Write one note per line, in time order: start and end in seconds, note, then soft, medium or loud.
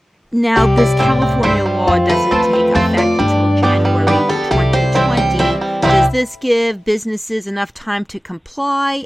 0.56 1.52 C2 medium
0.56 1.40 C3 medium
0.56 0.99 G3 medium
0.56 1.87 G4 loud
0.77 1.39 E4 medium
0.77 1.39 D5 medium
0.99 1.42 A2 medium
0.99 1.61 G3 medium
0.99 1.09 C4 loud
0.99 1.09 E4 medium
0.99 1.09 C5 loud
0.99 1.09 G5 loud
1.22 1.83 C4 medium
1.43 1.85 G2 medium
1.43 1.53 C4 loud
1.43 1.53 E4 loud
1.43 1.88 E4 medium
1.43 2.05 C5 medium
1.43 1.53 C5 loud
1.43 1.53 G5 medium
1.66 1.88 G3 medium
1.87 2.19 F2 medium
1.87 2.71 F2 medium
1.87 2.49 C4 medium
1.87 3.23 F4 loud
2.09 2.71 A3 medium
2.09 2.71 B4 medium
2.31 2.69 E2 medium
2.31 2.73 A3 medium
2.31 2.40 C4 medium
2.31 2.74 C4 medium
2.31 2.40 F4 loud
2.31 2.93 F4 medium
2.31 2.74 F4 medium
2.31 2.41 C5 medium
2.31 2.41 A5 loud
2.53 3.15 C4 medium
2.74 3.12 F2 medium
2.74 2.96 F3 medium
2.74 2.96 A3 medium
2.74 3.18 A3 medium
2.74 2.84 C4 medium
2.74 2.97 C4 medium
2.74 2.84 F4 loud
2.74 2.96 F4 medium
2.74 2.97 A4 medium
2.74 2.85 C5 loud
2.74 2.85 A5 loud
2.97 3.19 C4 medium
2.97 3.18 F4 medium
2.97 3.19 F4 medium
2.97 3.59 D5 medium
3.19 4.15 G2 medium
3.19 4.03 G2 medium
3.19 3.85 G3 medium
3.19 4.55 D4 medium
3.62 4.05 D3 medium
3.62 4.05 G3 medium
3.62 3.72 B3 medium
3.62 4.06 B3 medium
3.62 4.05 B3 medium
3.62 3.72 G4 medium
3.62 4.06 G4 medium
3.62 3.72 D5 medium
3.62 3.72 G5 loud
3.85 4.29 G3 medium
4.07 4.28 D3 medium
4.07 4.29 G3 medium
4.07 4.16 B3 loud
4.07 4.51 B3 medium
4.07 4.29 B3 medium
4.07 4.16 G4 medium
4.07 4.28 G4 medium
4.07 4.29 B4 medium
4.07 4.17 D5 loud
4.07 4.17 G5 loud
4.29 4.50 G3 medium
4.29 4.51 B3 medium
4.29 4.50 G4 medium
4.29 4.51 A4 loud
4.51 5.47 C2 medium
4.51 5.35 C3 medium
4.51 5.13 G3 medium
4.51 5.57 E4 medium
4.51 4.73 G4 medium
4.73 5.35 G4 medium
4.73 4.95 C5 medium
4.95 5.37 E3 medium
4.95 5.37 G3 medium
4.95 5.38 C4 medium
4.95 5.04 C4 medium
4.95 5.37 C4 medium
4.95 5.04 E4 medium
4.95 5.38 E4 medium
4.95 5.05 C5 medium
4.95 5.17 E5 medium
4.95 5.05 G5 loud
5.17 5.60 G3 medium
5.17 5.38 G5 loud
5.39 5.81 E3 medium
5.39 5.82 G3 medium
5.39 5.48 C4 loud
5.39 5.83 C4 medium
5.39 5.82 C4 medium
5.39 5.49 E4 loud
5.39 5.82 E4 medium
5.39 5.49 C5 medium
5.39 5.52 E5 medium
5.39 5.49 G5 loud
5.61 5.82 G3 medium
5.82 6.04 C2 medium
5.82 6.01 C3 medium
5.82 6.01 E3 medium
5.82 6.04 G3 medium
5.82 6.02 G3 medium
5.82 6.01 C4 medium
5.82 6.02 C4 medium
5.82 6.05 C4 medium
5.82 6.04 E4 medium
5.82 6.02 E4 loud
5.82 6.02 E4 medium
5.82 6.02 C5 medium
5.82 6.04 E5 medium
5.82 6.02 G5 medium
5.87 6.06 E4 medium
5.87 6.07 G4 medium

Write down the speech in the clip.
Now, this California law doesn't take effect until January 2020. Does this give businesses enough time to comply?